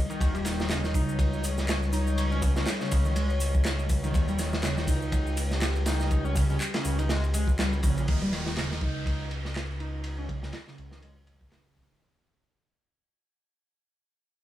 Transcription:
Already playing: ambient pad G3 D#4 D#5
0.10 analog synth lead D#3, ride, shaker
0.20 analog synth bass D#1, analog synth lead D#3, ambient pad C#5, kick, ride, shaker
0.34 analog synth lead G3, ride, shaker
0.45 analog synth lead D#3, snare, open hi-hat, ride, shaker
0.59 analog synth lead D#3, snare, shaker
0.70 analog synth lead C#3, snare, clap, ride, shaker
0.84 analog synth lead D#3, snare, shaker
0.94 analog synth bass C#2, analog synth lead D#4, kick, open hi-hat, ride, shaker
1.09 shaker
1.19 kick, ride, shaker
1.33 shaker
1.44 open hi-hat, ride, shaker
1.58 snare, shaker
1.68 snare, clap, ride, shaker
1.83 shaker
1.93 analog synth lead D#4, open hi-hat, ride, shaker
2.07 shaker
2.18 ride, shaker
2.32 analog synth lead C#4, shaker
2.42 analog synth lead C#3, kick, open hi-hat, ride, shaker
2.56 analog synth lead C#3, snare, shaker
2.66 snare, clap, ride, shaker
2.81 analog synth lead C#3, snare, shaker
2.91 analog synth bass C#2, kick, open hi-hat, ride, shaker
3.05 analog synth lead D#3, shaker
3.16 analog synth lead G#3, ride, shaker
3.30 shaker
3.40 open hi-hat, ride, shaker
3.54 kick, shaker
3.64 snare, clap, ride, shaker
3.79 shaker
3.89 kick, open hi-hat, ride, shaker
4.03 analog synth lead D#3, ride, shaker
4.14 analog synth bass D#1, analog synth lead D#3, ambient pad G4, kick, ride, shaker
4.28 analog synth lead G3, ride, shaker
4.39 analog synth lead D#3, snare, open hi-hat, ride, shaker
4.53 analog synth lead D#3, snare, shaker
4.63 analog synth lead C#3, snare, clap, ride, shaker
4.77 analog synth lead D#3, snare, shaker
4.87 analog synth bass C#2, analog synth lead D#4, kick, open hi-hat, ride, shaker
5.02 shaker
5.12 kick, ride, shaker
5.27 shaker
5.37 open hi-hat, ride, shaker
5.51 snare, shaker
5.61 snare, clap, ride, shaker
5.76 shaker
5.86 analog synth lead D#4, snare, open hi-hat, ride, shaker
6.00 snare, shaker
6.11 kick, ride, shaker
6.25 analog synth lead C#4, shaker
6.35 analog synth lead C#3, kick, open hi-hat, ride, shaker
6.50 analog synth lead C#3, shaker
6.60 clap, ride, shaker
6.74 analog synth lead C#3, snare, ride, shaker
6.85 analog synth bass C#2, open hi-hat, shaker
6.99 analog synth lead D#3, ride, shaker
7.09 analog synth lead G#3, snare, ride, shaker
7.24 shaker
7.34 analog synth lead G#3, open hi-hat, ride, shaker
7.48 kick, shaker
7.59 analog synth lead G3, snare, clap, ride, shaker
7.73 shaker
7.83 analog synth bass A#1, analog synth lead C#3, kick, open hi-hat, ride, shaker
7.97 analog synth bass A#1, analog synth lead C#3, ride, shaker
8.08 analog synth bass D#1, analog synth lead D#3, kick, ride, downlifter
8.21 analog synth lead G3, ride
8.32 analog synth lead D#3, snare, ride
8.46 analog synth lead D#3, snare
8.56 analog synth lead C#3, snare, clap, ride
8.71 analog synth lead D#3, snare
8.81 analog synth bass C#2, analog synth lead D#4, kick, ride
9.06 kick, ride
9.31 ride
9.45 snare
9.55 snare, clap, ride
9.80 analog synth lead D#4, ride
10.04 ride
10.18 analog synth lead C#4
10.29 analog synth lead C#3, kick, ride
10.43 analog synth lead C#3, snare
10.53 snare, clap, ride
10.67 analog synth lead C#3, snare
10.78 analog synth bass C#2, ride
10.91 analog synth lead D#3, snare
11.02 analog synth lead G#3, ride
11.27 ride
11.41 kick
11.52 snare, clap, ride
11.77 kick, ride
11.90 analog synth lead D#3, ride

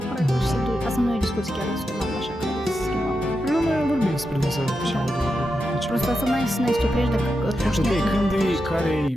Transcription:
Already playing: upright bass E2, accordion B3, steel-string acoustic guitar G#4
0.01 steel-string acoustic guitar D3 G#3 B3 E4 G#4
0.17 accordion A#3, steel-string acoustic guitar F#4
0.28 accordion C4, steel-string acoustic guitar G4
0.41 upright bass A1, steel-string acoustic guitar D#3 G3 C4 G4 A4
0.80 steel-string acoustic guitar D#3 G3 C4 G4 A4
1.20 upright bass D#2, steel-string acoustic guitar D#3 G3 C4 G4 A4, accordion C4
1.48 accordion D#4, steel-string acoustic guitar C5
1.61 steel-string acoustic guitar D#3 G3 C4 G4 A4
1.88 accordion D#4, steel-string acoustic guitar C5
2.00 upright bass D2, steel-string acoustic guitar D3 A3 C4 F#4 A4, accordion C4
2.40 steel-string acoustic guitar D3 A3 C4 F#4 G4 A4, accordion A#3
2.66 accordion A3, steel-string acoustic guitar F#4
2.80 upright bass A1, steel-string acoustic guitar D3 A3 C4 F#4 A4
3.22 steel-string acoustic guitar D3 A3 C4 F#4 A4
3.45 accordion D4, steel-string acoustic guitar A4
3.60 upright bass G1, steel-string acoustic guitar D3 F3 A#3 D4 G4
4.01 steel-string acoustic guitar D3 F3 A#3 D4 G4
4.39 upright bass D2, steel-string acoustic guitar D3 F3 A#3 D4 G4 A#4, accordion D4
4.64 accordion F4, steel-string acoustic guitar C5
4.80 steel-string acoustic guitar D3 F3 A#3 D4 G4
5.06 accordion F4, steel-string acoustic guitar D5
5.20 upright bass D#2, steel-string acoustic guitar D#3 G3 A#3 D4 G4
5.60 steel-string acoustic guitar D#3 G3 A#3 D4 G4
5.99 upright bass A#1, steel-string acoustic guitar D#3 G3 A#3 D4 G4, accordion G4
6.03 steel-string acoustic guitar D#5
6.24 accordion A#4, steel-string acoustic guitar F5
6.39 steel-string acoustic guitar D#3 G3 A#3 D4 G4
6.64 accordion D4, steel-string acoustic guitar A#4
6.78 upright bass C2, steel-string acoustic guitar C3 G3 A#3 D#4 G4
7.18 steel-string acoustic guitar C3 G3 A#3 D#4 G4
7.58 upright bass G1, steel-string acoustic guitar C3 G3 A#3 D#4 G4 C5, accordion D#4
7.84 accordion G4, steel-string acoustic guitar D5
7.98 steel-string acoustic guitar C3 G3 A#3 D#4 G4
8.37 upright bass D2, steel-string acoustic guitar D3 A3 C4 F#4 A4, accordion C4
8.78 steel-string acoustic guitar D3 A3 C4 F#4 A4

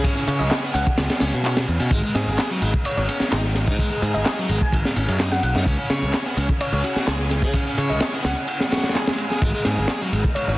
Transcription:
Already playing: string section C#3 C#4 E4 G#4
0.04 overdriven electric guitar C#4, kick, ride, shaker
0.17 overdriven electric guitar C#4, shaker
0.28 picked electric bass C#3, overdriven electric guitar C#5, ride, shaker
0.39 picked electric bass C#2, synth pluck D#5, shaker
0.50 synth pluck D#5, snare, clap, ride, shaker
0.63 overdriven electric guitar B3, shaker
0.74 picked electric bass C#2, overdriven electric guitar C#4, synth pluck F#5, ride, shaker
0.87 kick, shaker
0.98 picked electric bass C#2, snare, ride, shaker
1.09 snare, ride, shaker
1.20 picked electric bass C#2, overdriven electric guitar C#4, snare, ride, shaker
1.34 picked electric bass B2, shaker
1.44 overdriven electric guitar C#4, clap, ride, shaker
1.57 snare, ride, shaker
1.68 picked electric bass E2, shaker
1.79 picked electric bass B2, overdriven electric guitar C#4, ride, shaker
1.91 picked electric bass G#1, string section G#3 B3 D#4, overdriven electric guitar G#3, kick, ride, shaker
2.04 overdriven electric guitar G#3, shaker
2.15 picked electric bass G#2, overdriven electric guitar G#4, snare, ride, shaker
2.27 picked electric bass G#1, shaker
2.38 snare, clap, ride, shaker
2.50 overdriven electric guitar F#3, shaker
2.62 picked electric bass G#1, overdriven electric guitar G#3, ride, shaker
2.74 kick, shaker
2.85 synth pluck C#5, muted picked electric bass stroke, ride, shaker
2.97 picked electric bass G#1, synth pluck C#5, shaker
3.08 overdriven electric guitar C#4, ride, shaker
3.20 muted picked electric bass stroke, snare, shaker
3.32 picked electric bass G#1, overdriven electric guitar D#4, snare, clap, ride, shaker
3.44 snare, shaker
3.55 snare, ride, shaker
3.68 picked electric bass G#2, overdriven electric guitar D#4, kick, shaker
3.79 overdriven electric guitar G#3, kick, ride, shaker
3.91 overdriven electric guitar G#3, shaker
4.02 picked electric bass G#2, overdriven electric guitar G#4, ride, shaker
4.14 picked electric bass G#1, synth pluck D#5, shaker
4.26 synth pluck D#5, snare, clap, ride, shaker
4.38 overdriven electric guitar F#3, shaker
4.49 picked electric bass G#1, overdriven electric guitar G#3, ride, shaker
4.61 synth pluck G#5, kick, shaker
4.72 picked electric bass G#1, kick, ride, shaker
4.85 snare, shaker
4.96 picked electric bass G#1, overdriven electric guitar C#4, ride, shaker
5.08 picked electric bass F#2, ride, shaker
5.20 overdriven electric guitar D#4, snare, clap, ride, shaker
5.32 synth pluck F#5, snare, shaker
5.43 picked electric bass B1, synth pluck F#5, ride, shaker
5.55 picked electric bass F#2, overdriven electric guitar D#4, snare, shaker
5.66 picked electric bass C#2, string section C#3 C#4 E4 G#4, overdriven electric guitar C#4, kick, ride, shaker
5.78 overdriven electric guitar C#4, shaker
5.90 picked electric bass C#3, overdriven electric guitar C#5, snare, ride, shaker
6.02 picked electric bass C#2, shaker
6.13 snare, clap, ride, shaker
6.25 overdriven electric guitar B3, shaker
6.37 picked electric bass C#2, overdriven electric guitar C#4, ride, shaker
6.49 kick, shaker
6.60 synth pluck C#5, muted picked electric bass stroke, ride, shaker
6.72 picked electric bass C#2, synth pluck C#5, shaker
6.84 overdriven electric guitar F#4, ride, shaker
6.96 muted picked electric bass stroke, snare, shaker
7.07 picked electric bass C#2, overdriven electric guitar G#4, snare, clap, ride, shaker
7.19 snare, shaker
7.30 snare, ride, shaker
7.42 picked electric bass C#3, overdriven electric guitar G#4, kick, shaker
7.53 overdriven electric guitar C#4, kick, ride, shaker
7.66 overdriven electric guitar C#4, shaker
7.78 picked electric bass C#3, overdriven electric guitar C#5, ride, shaker
7.89 picked electric bass C#2, synth pluck D#5, shaker
8.00 synth pluck D#5, snare, clap, ride, shaker
8.14 overdriven electric guitar B3, shaker
8.24 picked electric bass C#2, overdriven electric guitar C#4, synth pluck F#5, snare, ride, shaker
8.37 shaker
8.47 ride, swell, shaker
8.60 snare, shaker
8.72 overdriven electric guitar F#4, snare, ride, shaker
8.77 snare, ride
8.84 snare, ride, shaker
8.89 snare, ride
8.95 overdriven electric guitar G#4, snare, clap, ride, shaker
9.07 snare, ride, shaker
9.18 ride, shaker
9.30 overdriven electric guitar G#4, snare, shaker
9.42 picked electric bass G#1, overdriven electric guitar G#3, string section G#3 B3 D#4, kick, ride, shaker
9.54 overdriven electric guitar G#3, shaker
9.65 picked electric bass G#2, overdriven electric guitar G#4, snare, ride, shaker
9.77 picked electric bass G#1, shaker
9.88 snare, clap, ride, shaker
10.01 overdriven electric guitar F#3, shaker
10.12 picked electric bass G#1, overdriven electric guitar G#3, ride, shaker
10.24 kick, shaker
10.35 synth pluck C#5, muted picked electric bass stroke, ride, shaker
10.48 picked electric bass G#1, synth pluck C#5, shaker

